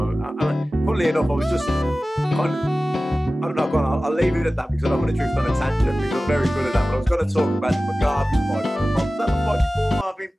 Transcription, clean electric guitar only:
0.41 0.61 D3 medium
0.41 0.61 F#3 medium
0.41 0.62 C4 medium
0.41 0.62 E4 medium
1.04 1.24 D3 medium
1.04 1.25 F#3 medium
1.04 1.25 C4 medium
1.04 1.25 E4 medium
1.68 1.88 D3 medium
1.68 1.88 F#3 medium
1.68 1.88 C4 medium
1.68 1.89 E4 medium
2.31 2.51 D3 medium
2.31 2.52 F#3 medium
2.31 2.52 C4 medium
2.31 2.52 E4 medium
2.94 3.14 D3 medium
2.94 3.14 F#3 medium
2.94 3.15 C4 medium
2.94 3.15 E4 medium
3.58 3.78 D3 medium
3.58 3.78 F#3 medium
3.58 3.78 C4 medium
3.58 3.78 E4 medium
4.22 4.41 D3 medium
4.22 4.41 F#3 medium
4.22 4.42 C4 medium
4.22 4.42 E4 medium
4.85 5.05 D3 medium
4.85 5.05 F#3 medium
4.85 5.05 C4 medium
4.85 5.05 E4 loud
5.48 5.68 D3 medium
5.48 5.68 F#3 medium
5.48 5.68 C4 medium
5.48 5.68 E4 medium
6.11 6.31 G3 medium
6.11 6.31 B3 medium
6.11 6.31 F4 medium
6.11 6.31 A4 medium
6.74 6.94 G3 medium
6.74 6.94 B3 medium
6.74 6.94 F4 medium
6.74 6.95 A4 medium
7.38 7.57 G3 medium
7.38 7.57 B3 medium
7.38 7.58 F4 loud
7.38 7.58 A4 medium
8.01 8.21 G3 medium
8.01 8.21 B3 medium
8.01 8.21 F4 medium
8.01 8.21 A4 medium
8.64 8.84 G3 medium
8.64 8.84 B3 medium
8.64 8.84 F4 medium
8.64 8.84 A4 medium
9.27 9.47 G3 medium
9.27 9.47 B3 medium
9.27 9.47 F4 medium
9.27 9.48 A4 medium
9.91 10.01 G3 medium
9.91 10.01 B3 medium
9.91 10.01 F4 medium
9.91 10.01 A4 medium

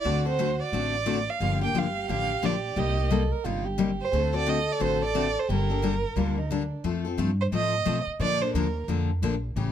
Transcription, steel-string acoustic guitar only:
0.04 0.25 D3 medium
0.04 0.25 A3 medium
0.04 0.25 C4 medium
0.04 0.25 F#4 medium
0.04 0.24 A4 medium
0.25 0.38 C4 soft
0.25 0.38 F#4 soft
0.25 0.38 A4 medium
0.39 0.50 D3 medium
0.39 0.50 A3 medium
0.39 0.50 C4 medium
0.39 0.50 F#4 medium
0.39 0.50 A4 medium
0.73 0.94 D3 medium
0.73 0.94 A3 medium
0.73 0.94 C4 medium
0.73 0.94 F#4 medium
0.73 0.94 A4 medium
1.06 1.17 D3 medium
1.06 1.17 A3 medium
1.06 1.18 C4 medium
1.06 1.18 F#4 medium
1.06 1.18 A4 medium
1.40 1.61 D3 medium
1.40 1.61 F3 medium
1.40 1.61 A#3 medium
1.40 1.61 D4 medium
1.40 1.60 G4 medium
1.61 1.74 A#3 soft
1.61 1.74 D4 soft
1.61 1.74 G4 medium
1.75 1.86 D3 medium
1.75 1.86 F3 medium
1.75 1.86 A#3 medium
1.75 1.86 D4 medium
1.75 1.86 G4 medium
2.09 2.30 D3 medium
2.09 2.30 F3 medium
2.09 2.30 A#3 medium
2.09 2.30 D4 medium
2.09 2.30 G4 medium
2.42 2.54 D3 medium
2.42 2.54 F3 medium
2.42 2.54 A#3 medium
2.42 2.54 D4 medium
2.42 2.54 G4 medium
2.76 2.97 C3 medium
2.76 2.97 G3 medium
2.76 2.97 A#3 medium
2.76 2.97 D#4 medium
2.76 2.96 G4 medium
2.98 3.10 A#3 soft
2.98 3.11 D#4 soft
2.98 3.10 G4 soft
3.10 3.22 C3 medium
3.10 3.22 G3 medium
3.10 3.22 A#3 medium
3.10 3.22 D#4 medium
3.10 3.22 G4 medium
3.44 3.66 C3 medium
3.44 3.66 G3 medium
3.44 3.66 A#3 medium
3.44 3.66 D#4 medium
3.44 3.66 G4 medium
3.78 3.89 C3 medium
3.78 3.90 G3 medium
3.78 3.90 A#3 medium
3.78 3.90 D#4 medium
3.78 3.90 G4 medium
4.13 4.33 D3 medium
4.13 4.33 A3 medium
4.13 4.33 C4 medium
4.13 4.33 F#4 medium
4.13 4.32 A4 medium
4.33 4.46 C4 soft
4.33 4.46 F#4 soft
4.33 4.46 A4 medium
4.46 4.58 D3 medium
4.46 4.58 A3 medium
4.46 4.58 C4 medium
4.46 4.58 F#4 medium
4.46 4.58 A4 medium
4.80 5.01 D3 medium
4.80 5.02 A3 medium
4.80 5.01 C4 medium
4.80 5.02 F#4 medium
4.80 5.02 A4 medium
5.15 5.26 D3 medium
5.15 5.26 A3 medium
5.15 5.26 C4 medium
5.15 5.26 F#4 loud
5.15 5.26 A4 medium
5.49 5.69 D3 medium
5.49 5.69 G3 medium
5.49 5.69 A#3 medium
5.49 5.69 D4 medium
5.49 5.69 A4 medium
5.70 5.82 A#3 soft
5.70 5.82 D4 medium
5.70 5.82 A4 medium
5.82 5.94 D3 medium
5.82 5.94 G3 medium
5.82 5.94 A#3 medium
5.82 5.94 D4 medium
5.82 5.94 A4 loud
6.16 6.37 D3 medium
6.16 6.38 G3 medium
6.16 6.38 A#3 medium
6.16 6.38 D4 medium
6.16 6.38 A4 medium
6.51 6.62 D3 medium
6.51 6.62 G3 medium
6.51 6.62 A#3 medium
6.51 6.62 D4 medium
6.51 6.62 A4 medium
6.84 7.05 F3 medium
6.84 7.05 A3 medium
6.84 7.05 C4 medium
6.84 7.05 F4 medium
6.84 7.03 A4 medium
7.05 7.17 C4 soft
7.05 7.18 F4 soft
7.05 7.18 A4 medium
7.18 7.29 F3 medium
7.18 7.30 A3 medium
7.18 7.30 C4 medium
7.18 7.30 F4 medium
7.18 7.30 A4 medium
7.52 7.73 F3 medium
7.52 7.74 A3 medium
7.52 7.74 C4 medium
7.52 7.74 F4 medium
7.52 7.74 A4 medium
7.85 7.97 F3 medium
7.85 7.97 A3 medium
7.85 7.98 C4 medium
7.85 7.98 F4 medium
7.85 7.98 A4 loud
8.20 8.40 D3 medium
8.20 8.41 F3 medium
8.20 8.41 A#3 medium
8.20 8.41 D4 medium
8.20 8.41 A4 medium
8.42 8.54 A#3 soft
8.42 8.55 D4 soft
8.42 8.54 A4 medium
8.55 8.66 D3 medium
8.55 8.66 F3 medium
8.55 8.66 A#3 medium
8.55 8.67 D4 medium
8.55 8.67 A4 medium
8.88 9.09 D3 medium
8.88 9.10 F3 medium
8.88 9.10 A#3 medium
8.88 9.10 D4 medium
8.88 9.10 A4 medium
9.23 9.34 D3 medium
9.23 9.34 F3 medium
9.23 9.34 A#3 medium
9.23 9.34 D4 medium
9.23 9.34 A4 medium
9.56 9.72 C#3 medium
9.56 9.72 E3 medium
9.56 9.72 A3 medium
9.56 9.72 C#4 medium
9.56 9.72 G4 medium

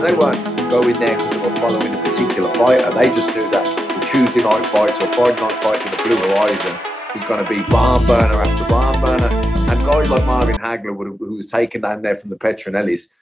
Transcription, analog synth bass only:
0.09 0.29 E1 loud
0.58 0.78 E1 medium
1.07 1.27 E1 medium
1.56 1.66 E1 medium
1.69 1.89 E1 loud
2.05 2.25 E1 loud
2.54 2.75 E1 medium
3.04 3.24 E1 loud
3.53 3.63 E1 medium
3.65 3.85 E1 loud
4.02 4.22 E1 loud
4.51 4.71 E1 medium
5.00 5.21 E1 loud
5.50 5.60 E1 medium
5.62 5.82 E1 loud
5.99 6.19 E1 loud
6.48 6.68 E1 medium
7.95 8.16 A1 loud
8.45 8.65 A1 medium
8.94 9.14 A1 loud
9.43 9.53 A1 medium
9.55 9.75 A1 loud
9.92 10.12 A1 loud
10.41 10.57 A1 medium

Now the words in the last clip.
They weren't going there because they were following a particular fighter. They just knew that the Tuesday night fights or Friday night fights at the Blue Horizon was going to be barn burner after barn burner. And guys like Marvin Hagler, who was taken down there from the Petronellis,